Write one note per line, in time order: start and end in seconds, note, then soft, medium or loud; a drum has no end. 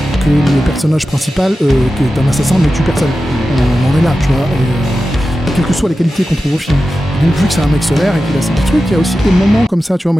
0.00 0.12 C#2 loud
0.00 0.12 G#2 loud
0.00 0.13 C#3 loud
0.13 0.72 B1 loud
0.13 0.75 B2 medium
0.13 0.75 F#3 medium
0.13 0.75 B3 medium
0.13 kick loud
0.45 snare loud
0.45 open hi-hat medium
1.08 open hi-hat medium
1.70 2.59 C#1 loud
1.70 2.62 C#2 loud
1.70 2.63 G#2 loud
1.70 2.63 C#3 loud
1.70 kick loud
1.70 open hi-hat medium
2.33 open hi-hat medium
2.63 3.53 E1 medium
2.63 3.56 E2 medium
2.63 3.56 B2 medium
2.63 3.57 E3 loud
2.63 kick loud
2.96 snare loud
2.96 open hi-hat medium
3.29 snare soft
3.57 4.16 F#1 loud
3.57 4.18 F#2 loud
3.57 4.19 C#3 loud
3.57 4.19 F#3 loud
3.57 kick loud
3.57 open hi-hat medium
4.20 5.09 F#1 medium
4.20 5.12 F#2 loud
4.20 5.13 C#3 loud
4.20 5.13 F#3 loud
4.20 kick loud
4.20 open hi-hat medium
4.83 open hi-hat medium
5.12 5.72 E1 medium
5.12 5.74 E2 medium
5.12 5.74 B2 medium
5.12 5.75 E3 loud
5.12 kick loud
5.46 snare loud
5.46 open hi-hat medium
6.08 open hi-hat medium
6.70 7.59 F#1 loud
6.70 7.62 F#2 loud
6.70 7.62 C#3 loud
6.70 7.62 F#3 loud
6.70 kick loud
6.70 open hi-hat medium
7.33 open hi-hat medium
7.63 8.52 A1 medium
7.63 8.55 A2 medium
7.63 8.56 E3 loud
7.63 8.56 A3 medium
7.63 kick loud
7.95 snare loud
7.95 open hi-hat medium
8.28 snare soft
8.56 9.15 B1 loud
8.56 9.17 B2 loud
8.56 9.18 F#3 loud
8.56 9.18 B3 loud
8.56 kick loud
8.56 open hi-hat medium
9.18 9.67 C#1 medium
9.18 9.67 C#2 loud
9.18 9.67 G#2 loud
9.18 9.67 C#3 loud
9.18 kick loud
9.18 crash loud